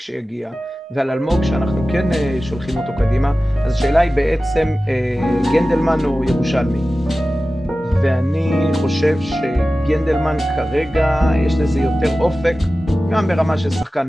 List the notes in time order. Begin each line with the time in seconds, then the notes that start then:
0.52 D#5
1.08 C5
1.30 C#2 C3 F3 G#3 D#4 C#5, brush sweep, snare
1.89 D#5
2.12 snare, hi-hat pedal
2.68 muted upright bass stroke, snare
2.76 F5
2.95 G#1, brush sweep
3.00 C#5
3.56 D#5
3.80 F5, snare, hi-hat pedal
4.40 F#5
4.61 G#1, brush sweep
5.16 F#3 A#3 B3
5.22 C#4 G#5
5.43 A5 A#5, snare, hi-hat pedal
5.99 snare
6.26 C#2 F3 A#3 B3 D#4, brush sweep, snare
7.06 D5, snare, hi-hat pedal
7.17 D#5
7.65 C#3
7.69 A#4
7.91 F#2 C#5, brush sweep
8.44 D#3 G#3 A#3
8.50 C#4 D#5
8.73 snare, hi-hat pedal
9.29 F5, muted upright bass stroke
9.55 C#2 C#5, brush sweep
10.13 F5
10.38 F#5, snare, hi-hat pedal
10.93 C2 E5
11.20 C#2 D#3 E3 G#3 B3, brush sweep
11.79 F#5
12.04 E5, snare, hi-hat pedal
12.59 F2, snare
12.87 F#2 E3 A3 A#3 D4, brush sweep, snare
13.71 snare, hi-hat pedal
13.76 F#5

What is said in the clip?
שיגיע ועל אלמוג שאנחנו כן שולחים אותו קדימה, אז השאלה היא בעצם גנדלמן או ירושלמי. ואני חושב שגנדלמן כרגע יש לזה יותר אופק, גם ברמה של שחקן